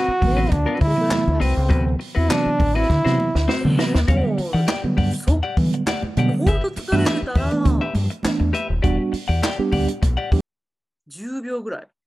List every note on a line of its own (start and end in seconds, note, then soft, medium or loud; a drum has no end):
0.00 0.11 C4 medium
0.00 0.11 F#4 medium
0.00 0.53 F#4 loud
0.00 0.11 B4 medium
0.08 muted fingered electric bass stroke soft
0.21 0.46 A1 medium
0.21 0.53 C3 medium
0.21 0.53 E3 medium
0.21 0.53 F#3 medium
0.21 0.53 B3 medium
0.21 muted clean electric guitar stroke soft
0.21 kick medium
0.21 open hi-hat medium
0.21 muted conga medium
0.21 low conga medium
0.37 0.50 C4 medium
0.37 0.50 F#4 medium
0.37 0.50 B4 medium
0.51 0.65 D2 medium
0.51 0.81 D4 medium
0.51 muted clean electric guitar stroke soft
0.51 kick loud
0.51 closed hi-hat medium
0.51 muted conga medium
0.66 0.79 C4 medium
0.66 0.79 F#4 medium
0.66 0.80 B4 medium
0.80 0.94 D3 loud
0.80 1.43 E4 loud
0.80 muted clean electric guitar stroke soft
0.80 kick loud
0.80 open hi-hat medium
0.80 muted conga medium
0.97 1.27 C3 medium
0.97 1.28 E3 medium
0.97 1.27 F#3 medium
0.97 1.28 B3 medium
0.97 muted clean electric guitar stroke soft
1.10 muted clean electric guitar stroke soft
1.10 snare loud
1.10 clap medium
1.10 closed hi-hat medium
1.10 high conga medium
1.27 1.38 D2 medium
1.27 high conga medium
1.40 1.54 C2 loud
1.40 1.56 C4 medium
1.40 1.89 C4 medium
1.40 1.55 F#4 medium
1.40 1.54 B4 medium
1.40 open hi-hat medium
1.56 1.71 C#2 medium
1.56 muted clean electric guitar stroke soft
1.69 1.94 D2 loud
1.69 1.95 C3 medium
1.69 1.95 E3 medium
1.69 1.96 F#3 medium
1.69 1.95 B3 medium
1.69 1.89 C4 medium
1.69 1.85 F#4 medium
1.69 1.84 B4 loud
1.69 kick loud
1.69 closed hi-hat medium
1.85 muted clean electric guitar stroke soft
1.99 muted clean electric guitar stroke soft
1.99 open hi-hat medium
2.15 2.28 E2 medium
2.15 2.27 C4 medium
2.15 2.31 E4 loud
2.15 2.29 F#4 medium
2.15 2.29 B4 medium
2.29 2.60 C3 medium
2.29 2.60 E3 medium
2.29 2.61 F#3 medium
2.29 2.61 B3 medium
2.29 2.48 C4 medium
2.29 2.76 D4 loud
2.29 2.49 F#4 medium
2.29 2.49 B4 medium
2.29 snare loud
2.29 clap loud
2.29 closed hi-hat medium
2.29 high conga medium
2.46 muted fingered electric bass stroke soft
2.58 2.84 A1 medium
2.58 muted clean electric guitar stroke soft
2.58 kick medium
2.58 open hi-hat medium
2.58 muted conga medium
2.58 low conga medium
2.75 2.87 C4 medium
2.75 3.64 E4 loud
2.75 2.88 F#4 medium
2.75 2.88 B4 medium
2.90 3.02 D3 medium
2.90 kick loud
2.90 snare medium
2.90 muted conga medium
2.90 low conga medium
3.05 3.17 C3 medium
3.05 3.29 C3 medium
3.05 3.29 E3 medium
3.05 3.29 F#3 medium
3.05 3.29 B3 medium
3.05 3.18 C4 medium
3.05 3.18 F#4 medium
3.05 3.20 C5 medium
3.05 snare medium
3.19 muted clean electric guitar stroke soft
3.19 muted conga medium
3.35 3.46 D2 loud
3.35 muted clean electric guitar stroke soft
3.35 snare medium
3.48 3.67 C4 medium
3.48 3.63 F#4 medium
3.48 3.63 C5 loud
3.48 snare medium
3.48 high conga medium
3.64 3.95 C3 medium
3.64 3.76 D3 loud
3.64 3.95 E3 medium
3.64 3.95 F#3 medium
3.64 3.95 B3 loud
3.64 muted clean electric guitar stroke medium
3.64 high conga medium
3.78 3.93 C4 medium
3.78 3.94 F#4 medium
3.78 3.93 B4 medium
3.78 snare loud
3.95 4.06 D#2 medium
3.95 muted clean electric guitar stroke soft
3.95 snare medium
4.08 4.21 E2 loud
4.08 4.39 D3 loud
4.08 4.39 F#3 medium
4.08 4.39 G3 medium
4.08 4.39 B3 medium
4.08 4.29 G4 medium
4.08 4.24 D5 medium
4.08 4.23 F#5 medium
4.08 kick loud
4.08 closed hi-hat loud
4.24 muted clean electric guitar stroke soft
4.38 muted clean electric guitar stroke soft
4.38 muted fingered electric bass stroke soft
4.38 open hi-hat medium
4.38 muted conga soft
4.53 4.65 E3 medium
4.53 4.66 G4 medium
4.53 4.67 D5 medium
4.53 4.67 F#5 medium
4.67 4.86 G4 medium
4.67 4.83 D5 medium
4.67 4.83 G5 medium
4.67 snare loud
4.67 clap medium
4.67 closed hi-hat medium
4.67 high conga medium
4.84 5.14 D3 medium
4.84 5.14 F#3 medium
4.84 5.14 G3 medium
4.84 5.14 B3 loud
4.84 muted clean electric guitar stroke soft
4.84 muted fingered electric bass stroke soft
4.97 5.10 G2 medium
4.97 5.12 G4 medium
4.97 5.13 D5 medium
4.97 5.12 F#5 medium
4.97 kick medium
4.97 open hi-hat medium
4.97 muted conga medium
5.13 muted clean electric guitar stroke soft
5.13 closed hi-hat medium
5.27 5.40 E2 medium
5.27 muted clean electric guitar stroke soft
5.27 kick loud
5.27 closed hi-hat medium
5.27 muted conga medium
5.43 5.56 G4 medium
5.43 5.57 D5 medium
5.43 5.58 F#5 medium
5.57 5.82 D3 medium
5.57 5.70 E3 medium
5.57 5.82 F#3 medium
5.57 5.82 G3 medium
5.57 5.82 B3 loud
5.57 muted clean electric guitar stroke soft
5.57 kick loud
5.57 open hi-hat medium
5.57 muted conga medium
5.73 muted clean electric guitar stroke soft
5.73 closed hi-hat soft
5.86 6.06 G4 medium
5.86 6.03 D5 medium
5.86 6.02 F#5 medium
5.86 snare loud
5.86 clap medium
5.86 closed hi-hat medium
5.86 high conga medium
6.03 muted fingered electric bass stroke medium
6.03 muted clean electric guitar stroke soft
6.03 high conga medium
6.17 6.29 B2 medium
6.17 6.47 D3 loud
6.17 6.47 F#3 medium
6.17 6.47 G3 medium
6.17 6.47 B3 medium
6.17 6.32 G4 medium
6.17 6.33 D5 medium
6.17 6.33 F#5 medium
6.17 closed hi-hat medium
6.17 high conga medium
6.34 muted clean electric guitar stroke soft
6.47 6.59 G1 loud
6.47 6.66 G4 medium
6.47 6.63 B4 loud
6.47 6.63 E5 loud
6.47 kick loud
6.47 closed hi-hat loud
6.64 muted clean electric guitar stroke soft
6.76 muted fingered electric bass stroke soft
6.76 muted clean electric guitar stroke soft
6.76 open hi-hat medium
6.76 muted conga soft
6.92 7.03 G2 medium
6.92 7.16 E3 medium
6.92 7.16 A3 medium
6.92 7.16 B3 medium
6.92 7.16 D4 loud
6.92 7.05 G4 medium
6.92 7.06 B4 medium
6.92 7.05 E5 medium
7.05 7.25 G4 medium
7.05 7.22 B4 loud
7.05 7.21 E5 medium
7.05 snare loud
7.05 clap medium
7.05 closed hi-hat medium
7.05 high conga medium
7.22 muted clean electric guitar stroke medium
7.22 muted fingered electric bass stroke soft
7.35 7.48 E2 medium
7.35 7.51 G4 medium
7.35 7.51 B4 medium
7.35 7.50 E5 medium
7.35 kick medium
7.35 open hi-hat medium
7.35 muted conga medium
7.35 low conga medium
7.51 7.81 E3 medium
7.51 7.82 A3 medium
7.51 7.82 B3 medium
7.51 7.82 D4 loud
7.51 muted clean electric guitar stroke medium
7.51 closed hi-hat medium
7.65 7.78 D2 medium
7.65 muted clean electric guitar stroke soft
7.65 kick medium
7.65 closed hi-hat medium
7.65 muted conga medium
7.65 low conga medium
7.81 7.93 G4 medium
7.81 7.94 B4 medium
7.81 7.94 E5 medium
7.95 8.07 G2 medium
7.95 open hi-hat medium
7.95 muted conga medium
8.10 muted clean electric guitar stroke medium
8.10 closed hi-hat soft
8.23 8.49 E3 medium
8.23 8.49 A3 medium
8.23 8.49 B3 medium
8.23 8.49 D4 loud
8.23 muted fingered electric bass stroke soft
8.23 snare loud
8.23 clap medium
8.23 closed hi-hat medium
8.23 high conga medium
8.40 8.51 E2 medium
8.40 muted clean electric guitar stroke soft
8.40 high conga medium
8.53 8.73 G4 medium
8.53 8.68 B4 medium
8.53 8.68 E5 loud
8.53 closed hi-hat medium
8.53 high conga medium
8.69 8.81 D#1 medium
8.69 muted clean electric guitar stroke soft
8.82 8.97 E1 loud
8.82 9.14 G3 medium
8.82 9.14 B3 medium
8.82 9.14 D4 medium
8.82 9.14 F#4 loud
8.82 9.02 G4 medium
8.82 8.97 D5 medium
8.82 8.96 F#5 medium
8.82 kick loud
8.82 closed hi-hat medium
8.98 muted clean electric guitar stroke soft
9.12 muted clean electric guitar stroke soft
9.12 muted fingered electric bass stroke soft
9.12 open hi-hat medium
9.28 9.40 E2 medium
9.28 9.41 G4 medium
9.28 9.42 D5 medium
9.28 9.42 F#5 medium
9.42 9.62 G4 medium
9.42 9.58 D5 medium
9.42 9.57 G5 loud
9.42 snare loud
9.42 clap medium
9.42 closed hi-hat medium
9.42 high conga medium
9.58 9.89 G3 medium
9.58 9.89 B3 medium
9.58 9.89 D4 medium
9.58 9.89 G4 loud
9.58 muted clean electric guitar stroke soft
9.58 muted fingered electric bass stroke soft
9.72 9.86 D2 medium
9.72 9.87 G4 medium
9.72 9.88 D5 medium
9.72 9.87 F#5 medium
9.72 kick medium
9.72 open hi-hat medium
9.72 muted conga medium
9.88 muted clean electric guitar stroke soft
9.88 closed hi-hat medium
10.02 10.15 B1 medium
10.02 muted clean electric guitar stroke soft
10.02 kick loud
10.02 closed hi-hat loud
10.02 muted conga medium
10.17 10.30 G4 medium
10.17 10.31 D5 medium
10.17 10.31 F#5 medium
10.32 10.41 E2 loud
10.32 10.41 G3 medium
10.32 10.41 B3 medium
10.32 10.41 D4 medium
10.32 10.41 G4 loud
10.32 kick medium
10.32 open hi-hat medium
10.32 muted conga medium